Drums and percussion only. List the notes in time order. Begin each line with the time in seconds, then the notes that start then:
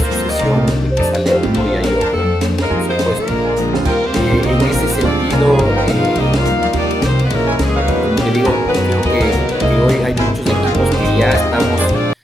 0.11 hi-hat pedal
0.39 ride
0.67 snare, hi-hat pedal, ride
0.97 ride
1.15 ride
1.25 snare, hi-hat pedal
1.43 ride
1.54 ride
1.84 snare, hi-hat pedal, ride
2.01 ride
2.41 snare, hi-hat pedal, ride
2.58 snare, ride
2.99 snare, hi-hat pedal, ride
3.28 ride
3.56 hi-hat pedal
3.74 snare
3.85 kick, crash
4.14 snare, hi-hat pedal, ride
4.32 kick
4.43 ride
4.60 snare, ride
4.72 hi-hat pedal
4.90 ride
5.01 ride
5.30 snare, hi-hat pedal, ride
5.59 ride
5.88 snare, hi-hat pedal, ride
6.05 ride
6.16 ride
6.33 snare, ride
6.45 hi-hat pedal
6.63 ride
6.73 ride
6.91 ride
7.02 snare, hi-hat pedal, ride
7.19 ride
7.30 ride
7.59 snare, hi-hat pedal, ride
7.88 ride
8.17 snare, hi-hat pedal, ride
8.35 ride
8.45 ride
8.74 snare, hi-hat pedal, ride
8.92 ride
9.03 ride
9.20 kick, crash
9.32 hi-hat pedal
9.49 ride
9.60 ride
9.89 snare, hi-hat pedal, ride
10.17 ride
10.46 snare, hi-hat pedal, ride
10.74 ride
10.91 snare, ride
11.04 hi-hat pedal
11.21 ride
11.31 ride
11.60 snare, hi-hat pedal, ride
11.77 ride
11.89 ride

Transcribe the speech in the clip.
sucesión de que sale uno y hay otro en, su puesto. Eh, en ese sentido, eh, como te digo, creo que, hoy hay muchos equipos que ya estamos